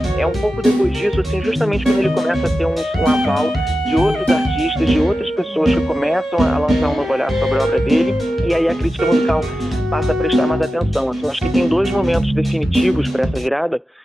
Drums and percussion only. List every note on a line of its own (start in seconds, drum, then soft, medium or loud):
0.04 kick loud
0.04 closed hi-hat medium
0.34 kick medium
0.34 closed hi-hat medium
0.64 snare loud
0.64 closed hi-hat medium
0.64 tambourine loud
0.94 closed hi-hat medium
1.13 kick medium
1.25 closed hi-hat medium
1.43 snare soft
1.55 closed hi-hat medium
1.73 kick medium
1.73 snare soft
1.86 snare loud
1.86 closed hi-hat medium
1.86 tambourine medium
2.16 snare soft
2.16 closed hi-hat medium
2.34 snare soft
2.46 kick loud
2.46 closed hi-hat medium
2.76 closed hi-hat medium
2.94 kick medium
3.06 snare loud
3.06 closed hi-hat medium
3.06 tambourine loud
3.36 snare soft
3.36 closed hi-hat medium
3.55 kick loud
3.67 closed hi-hat medium
3.85 snare soft
3.97 kick medium
3.97 closed hi-hat medium
4.27 snare loud
4.27 closed hi-hat medium
4.27 tambourine loud
4.45 kick loud
4.58 closed hi-hat medium
4.76 snare soft
4.87 kick loud
4.87 snare loud
4.87 crash medium
5.66 kick loud
5.66 snare loud
6.38 kick loud
6.38 snare loud
6.69 kick loud
6.69 snare loud
6.69 crash medium
7.29 kick loud
7.29 crash medium
7.60 closed hi-hat medium
7.78 kick medium
7.89 snare loud
7.89 closed hi-hat medium
8.20 snare soft
8.20 closed hi-hat medium
8.38 kick loud
8.50 closed hi-hat medium
8.69 snare soft
8.81 kick medium
8.81 open hi-hat medium
9.12 snare loud
9.12 closed hi-hat medium
9.29 kick medium
9.42 closed hi-hat medium
9.60 snare soft
9.60 closed hi-hat soft
9.71 kick loud
9.71 closed hi-hat medium
10.02 kick medium
10.02 closed hi-hat medium
10.32 snare loud
10.32 closed hi-hat medium
10.63 closed hi-hat medium
10.81 kick loud
10.93 closed hi-hat medium
11.11 snare soft
11.24 open hi-hat medium
11.41 kick medium
11.41 snare soft
11.54 snare loud
11.54 closed hi-hat medium
11.85 snare soft
11.85 closed hi-hat medium
12.03 snare soft
12.14 kick loud
12.14 closed hi-hat medium
12.45 closed hi-hat medium
12.63 kick medium
12.74 snare loud
12.74 closed hi-hat medium
12.74 tambourine medium
13.05 snare soft
13.05 closed hi-hat medium
13.23 kick medium
13.35 closed hi-hat medium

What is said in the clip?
É um pouco depois disso, assim, justamente quando ele começa a ter um, um aval de outros artistas, de outras pessoas uhum. que começam a lançar um novo olhar sobre a obra dele, e aí a crítica musical passa a prestar mais atenção. Assim, acho que tem dois momentos definitivos para essa virada.